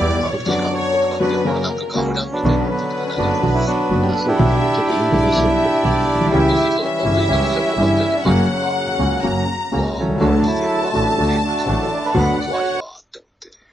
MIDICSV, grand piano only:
0, 0, Header, 1, 2, 480
1, 0, Start_track
1, 0, Key_signature, 2, "minor"
1, 0, Tempo, 490597
1, 470, Time_signature, 4, 2, 24, 8
1, 3353, Tempo, 485044
1, 12632, End_track
2, 0, Start_track
2, 0, Title_t, "Grand piano"
2, 0, Program_c, 0, 0
2, 0, Note_on_c, 0, 40, 80
2, 0, Note_on_c, 0, 52, 72
2, 0, Note_on_c, 0, 55, 59
2, 0, Note_on_c, 0, 59, 59
2, 0, Note_on_c, 0, 67, 69
2, 191, Note_off_c, 0, 40, 0
2, 191, Note_off_c, 0, 52, 0
2, 191, Note_off_c, 0, 55, 0
2, 192, Note_off_c, 0, 59, 0
2, 195, Note_off_c, 0, 67, 0
2, 449, Note_on_c, 0, 42, 70
2, 461, Note_on_c, 0, 50, 63
2, 464, Note_off_c, 0, 42, 0
2, 468, Note_on_c, 0, 54, 83
2, 472, Note_on_c, 0, 42, 81
2, 482, Note_on_c, 0, 59, 65
2, 489, Note_on_c, 0, 66, 79
2, 1147, Note_off_c, 0, 50, 0
2, 1153, Note_off_c, 0, 42, 0
2, 1153, Note_off_c, 0, 54, 0
2, 1158, Note_off_c, 0, 59, 0
2, 1162, Note_off_c, 0, 66, 0
2, 1176, Note_on_c, 0, 42, 81
2, 1177, Note_on_c, 0, 54, 81
2, 1178, Note_on_c, 0, 50, 61
2, 1181, Note_on_c, 0, 59, 62
2, 1181, Note_on_c, 0, 66, 75
2, 1385, Note_off_c, 0, 50, 0
2, 1386, Note_off_c, 0, 42, 0
2, 1386, Note_off_c, 0, 54, 0
2, 1387, Note_off_c, 0, 59, 0
2, 1387, Note_off_c, 0, 66, 0
2, 1411, Note_on_c, 0, 49, 68
2, 1416, Note_on_c, 0, 54, 72
2, 1418, Note_on_c, 0, 42, 71
2, 1421, Note_on_c, 0, 58, 59
2, 1422, Note_on_c, 0, 66, 70
2, 1623, Note_off_c, 0, 49, 0
2, 1626, Note_off_c, 0, 42, 0
2, 1627, Note_off_c, 0, 54, 0
2, 1628, Note_off_c, 0, 58, 0
2, 1629, Note_off_c, 0, 66, 0
2, 1902, Note_on_c, 0, 49, 69
2, 1908, Note_on_c, 0, 37, 68
2, 1908, Note_on_c, 0, 58, 54
2, 1910, Note_on_c, 0, 54, 54
2, 1912, Note_on_c, 0, 66, 62
2, 2115, Note_off_c, 0, 37, 0
2, 2115, Note_off_c, 0, 58, 0
2, 2116, Note_off_c, 0, 54, 0
2, 2117, Note_off_c, 0, 49, 0
2, 2117, Note_off_c, 0, 66, 0
2, 2394, Note_on_c, 0, 50, 74
2, 2395, Note_on_c, 0, 54, 72
2, 2398, Note_on_c, 0, 35, 88
2, 2398, Note_on_c, 0, 47, 86
2, 2398, Note_on_c, 0, 66, 82
2, 2399, Note_on_c, 0, 59, 67
2, 2597, Note_off_c, 0, 50, 0
2, 2597, Note_off_c, 0, 54, 0
2, 2599, Note_off_c, 0, 35, 0
2, 2599, Note_off_c, 0, 47, 0
2, 2599, Note_off_c, 0, 59, 0
2, 2599, Note_off_c, 0, 66, 0
2, 3112, Note_on_c, 0, 50, 50
2, 3112, Note_on_c, 0, 54, 47
2, 3114, Note_on_c, 0, 42, 53
2, 3114, Note_on_c, 0, 59, 43
2, 3117, Note_on_c, 0, 30, 60
2, 3117, Note_on_c, 0, 66, 56
2, 3313, Note_off_c, 0, 50, 0
2, 3313, Note_off_c, 0, 54, 0
2, 3314, Note_off_c, 0, 42, 0
2, 3314, Note_off_c, 0, 59, 0
2, 3315, Note_off_c, 0, 30, 0
2, 3315, Note_off_c, 0, 66, 0
2, 3349, Note_on_c, 0, 50, 45
2, 3350, Note_on_c, 0, 54, 43
2, 3351, Note_on_c, 0, 47, 55
2, 3352, Note_on_c, 0, 59, 42
2, 3355, Note_on_c, 0, 35, 57
2, 3355, Note_on_c, 0, 66, 51
2, 3552, Note_off_c, 0, 50, 0
2, 3552, Note_off_c, 0, 54, 0
2, 3553, Note_off_c, 0, 47, 0
2, 3553, Note_off_c, 0, 59, 0
2, 3555, Note_off_c, 0, 35, 0
2, 3555, Note_off_c, 0, 66, 0
2, 3827, Note_on_c, 0, 50, 46
2, 3828, Note_on_c, 0, 54, 42
2, 3831, Note_on_c, 0, 30, 53
2, 3831, Note_on_c, 0, 42, 49
2, 3834, Note_on_c, 0, 59, 41
2, 3835, Note_on_c, 0, 66, 46
2, 4029, Note_off_c, 0, 50, 0
2, 4030, Note_off_c, 0, 54, 0
2, 4031, Note_off_c, 0, 30, 0
2, 4031, Note_off_c, 0, 42, 0
2, 4033, Note_off_c, 0, 59, 0
2, 4033, Note_off_c, 0, 66, 0
2, 4304, Note_on_c, 0, 50, 75
2, 4305, Note_on_c, 0, 35, 93
2, 4306, Note_on_c, 0, 55, 65
2, 4309, Note_on_c, 0, 47, 94
2, 4309, Note_on_c, 0, 59, 66
2, 4311, Note_on_c, 0, 64, 87
2, 4506, Note_off_c, 0, 35, 0
2, 4506, Note_off_c, 0, 50, 0
2, 4507, Note_off_c, 0, 55, 0
2, 4508, Note_off_c, 0, 47, 0
2, 4508, Note_off_c, 0, 59, 0
2, 4510, Note_off_c, 0, 64, 0
2, 5020, Note_on_c, 0, 50, 50
2, 5022, Note_on_c, 0, 55, 45
2, 5022, Note_on_c, 0, 59, 45
2, 5023, Note_on_c, 0, 35, 58
2, 5025, Note_on_c, 0, 47, 59
2, 5026, Note_on_c, 0, 64, 57
2, 5222, Note_off_c, 0, 50, 0
2, 5223, Note_off_c, 0, 35, 0
2, 5223, Note_off_c, 0, 55, 0
2, 5223, Note_off_c, 0, 59, 0
2, 5225, Note_off_c, 0, 47, 0
2, 5225, Note_off_c, 0, 64, 0
2, 5262, Note_on_c, 0, 50, 49
2, 5266, Note_on_c, 0, 59, 43
2, 5267, Note_on_c, 0, 55, 47
2, 5268, Note_on_c, 0, 35, 60
2, 5268, Note_on_c, 0, 47, 61
2, 5271, Note_on_c, 0, 64, 55
2, 5462, Note_off_c, 0, 50, 0
2, 5465, Note_off_c, 0, 55, 0
2, 5465, Note_off_c, 0, 59, 0
2, 5466, Note_off_c, 0, 35, 0
2, 5466, Note_off_c, 0, 47, 0
2, 5467, Note_off_c, 0, 64, 0
2, 5732, Note_on_c, 0, 50, 46
2, 5736, Note_on_c, 0, 35, 55
2, 5737, Note_on_c, 0, 59, 44
2, 5738, Note_on_c, 0, 47, 53
2, 5738, Note_on_c, 0, 55, 43
2, 5739, Note_on_c, 0, 64, 51
2, 5935, Note_off_c, 0, 50, 0
2, 5937, Note_off_c, 0, 35, 0
2, 5938, Note_off_c, 0, 47, 0
2, 5938, Note_off_c, 0, 55, 0
2, 5938, Note_off_c, 0, 59, 0
2, 5939, Note_off_c, 0, 64, 0
2, 6046, Note_on_c, 0, 34, 52
2, 6101, Note_off_c, 0, 34, 0
2, 6102, Note_on_c, 0, 35, 59
2, 6157, Note_on_c, 0, 36, 74
2, 6159, Note_off_c, 0, 35, 0
2, 6209, Note_on_c, 0, 49, 86
2, 6213, Note_on_c, 0, 52, 70
2, 6216, Note_off_c, 0, 36, 0
2, 6216, Note_on_c, 0, 55, 73
2, 6217, Note_on_c, 0, 37, 89
2, 6218, Note_on_c, 0, 64, 93
2, 6415, Note_off_c, 0, 52, 0
2, 6416, Note_off_c, 0, 49, 0
2, 6417, Note_off_c, 0, 55, 0
2, 6418, Note_off_c, 0, 37, 0
2, 6418, Note_off_c, 0, 64, 0
2, 6931, Note_on_c, 0, 52, 48
2, 6932, Note_on_c, 0, 49, 51
2, 6933, Note_on_c, 0, 31, 59
2, 6936, Note_on_c, 0, 43, 61
2, 6936, Note_on_c, 0, 64, 61
2, 6937, Note_on_c, 0, 55, 47
2, 7133, Note_off_c, 0, 52, 0
2, 7134, Note_off_c, 0, 49, 0
2, 7135, Note_off_c, 0, 31, 0
2, 7136, Note_off_c, 0, 43, 0
2, 7136, Note_off_c, 0, 55, 0
2, 7136, Note_off_c, 0, 64, 0
2, 7168, Note_on_c, 0, 37, 59
2, 7168, Note_on_c, 0, 49, 57
2, 7169, Note_on_c, 0, 55, 43
2, 7170, Note_on_c, 0, 52, 44
2, 7172, Note_on_c, 0, 64, 57
2, 7372, Note_off_c, 0, 37, 0
2, 7372, Note_off_c, 0, 49, 0
2, 7372, Note_off_c, 0, 55, 0
2, 7373, Note_off_c, 0, 52, 0
2, 7374, Note_off_c, 0, 64, 0
2, 7651, Note_on_c, 0, 49, 44
2, 7655, Note_on_c, 0, 31, 56
2, 7656, Note_on_c, 0, 43, 56
2, 7656, Note_on_c, 0, 52, 44
2, 7658, Note_on_c, 0, 55, 41
2, 7658, Note_on_c, 0, 64, 52
2, 7852, Note_off_c, 0, 49, 0
2, 7854, Note_off_c, 0, 31, 0
2, 7855, Note_off_c, 0, 43, 0
2, 7855, Note_off_c, 0, 52, 0
2, 7856, Note_off_c, 0, 55, 0
2, 7856, Note_off_c, 0, 64, 0
2, 8134, Note_on_c, 0, 49, 73
2, 8135, Note_on_c, 0, 54, 91
2, 8136, Note_on_c, 0, 42, 87
2, 8140, Note_on_c, 0, 58, 66
2, 8141, Note_on_c, 0, 66, 81
2, 8335, Note_off_c, 0, 49, 0
2, 8336, Note_off_c, 0, 42, 0
2, 8336, Note_off_c, 0, 54, 0
2, 8338, Note_off_c, 0, 58, 0
2, 8338, Note_off_c, 0, 66, 0
2, 8852, Note_on_c, 0, 49, 55
2, 8855, Note_on_c, 0, 54, 44
2, 8856, Note_on_c, 0, 58, 46
2, 8859, Note_on_c, 0, 37, 56
2, 8861, Note_on_c, 0, 66, 55
2, 9057, Note_off_c, 0, 54, 0
2, 9058, Note_off_c, 0, 49, 0
2, 9058, Note_off_c, 0, 58, 0
2, 9059, Note_off_c, 0, 37, 0
2, 9060, Note_off_c, 0, 66, 0
2, 9095, Note_on_c, 0, 49, 50
2, 9097, Note_on_c, 0, 42, 54
2, 9097, Note_on_c, 0, 54, 55
2, 9099, Note_on_c, 0, 58, 43
2, 9101, Note_on_c, 0, 66, 52
2, 9298, Note_off_c, 0, 49, 0
2, 9299, Note_off_c, 0, 42, 0
2, 9299, Note_off_c, 0, 54, 0
2, 9300, Note_off_c, 0, 58, 0
2, 9301, Note_off_c, 0, 66, 0
2, 9579, Note_on_c, 0, 58, 40
2, 9581, Note_on_c, 0, 37, 50
2, 9581, Note_on_c, 0, 49, 48
2, 9582, Note_on_c, 0, 54, 41
2, 9586, Note_on_c, 0, 66, 47
2, 9783, Note_off_c, 0, 58, 0
2, 9784, Note_off_c, 0, 37, 0
2, 9784, Note_off_c, 0, 49, 0
2, 9785, Note_off_c, 0, 54, 0
2, 9786, Note_off_c, 0, 66, 0
2, 9880, Note_on_c, 0, 35, 50
2, 9941, Note_off_c, 0, 35, 0
2, 9943, Note_on_c, 0, 36, 50
2, 9999, Note_on_c, 0, 37, 66
2, 10003, Note_off_c, 0, 36, 0
2, 10058, Note_on_c, 0, 50, 91
2, 10060, Note_on_c, 0, 54, 68
2, 10061, Note_off_c, 0, 37, 0
2, 10062, Note_on_c, 0, 57, 67
2, 10063, Note_on_c, 0, 38, 88
2, 10063, Note_on_c, 0, 66, 78
2, 10264, Note_off_c, 0, 50, 0
2, 10264, Note_off_c, 0, 54, 0
2, 10265, Note_off_c, 0, 38, 0
2, 10265, Note_off_c, 0, 57, 0
2, 10266, Note_off_c, 0, 66, 0
2, 10782, Note_on_c, 0, 50, 50
2, 10783, Note_on_c, 0, 54, 44
2, 10783, Note_on_c, 0, 57, 43
2, 10785, Note_on_c, 0, 66, 55
2, 10786, Note_on_c, 0, 33, 56
2, 10787, Note_on_c, 0, 45, 53
2, 10988, Note_off_c, 0, 50, 0
2, 10988, Note_off_c, 0, 54, 0
2, 10988, Note_off_c, 0, 57, 0
2, 10989, Note_off_c, 0, 66, 0
2, 10990, Note_off_c, 0, 33, 0
2, 10990, Note_off_c, 0, 45, 0
2, 11023, Note_on_c, 0, 50, 59
2, 11023, Note_on_c, 0, 54, 44
2, 11027, Note_on_c, 0, 38, 58
2, 11027, Note_on_c, 0, 57, 45
2, 11030, Note_on_c, 0, 66, 52
2, 11229, Note_off_c, 0, 50, 0
2, 11229, Note_off_c, 0, 54, 0
2, 11230, Note_off_c, 0, 57, 0
2, 11231, Note_off_c, 0, 38, 0
2, 11232, Note_off_c, 0, 66, 0
2, 11503, Note_on_c, 0, 50, 46
2, 11505, Note_on_c, 0, 45, 55
2, 11505, Note_on_c, 0, 57, 42
2, 11506, Note_on_c, 0, 54, 39
2, 11507, Note_on_c, 0, 33, 55
2, 11510, Note_on_c, 0, 66, 47
2, 11709, Note_off_c, 0, 50, 0
2, 11710, Note_off_c, 0, 45, 0
2, 11710, Note_off_c, 0, 54, 0
2, 11710, Note_off_c, 0, 57, 0
2, 11711, Note_off_c, 0, 33, 0
2, 11713, Note_off_c, 0, 66, 0
2, 11978, Note_on_c, 0, 50, 87
2, 11980, Note_on_c, 0, 38, 87
2, 11980, Note_on_c, 0, 54, 71
2, 11985, Note_on_c, 0, 59, 67
2, 11985, Note_on_c, 0, 66, 86
2, 12187, Note_off_c, 0, 38, 0
2, 12187, Note_off_c, 0, 54, 0
2, 12189, Note_off_c, 0, 50, 0
2, 12190, Note_off_c, 0, 59, 0
2, 12190, Note_off_c, 0, 66, 0
2, 12632, End_track
0, 0, End_of_file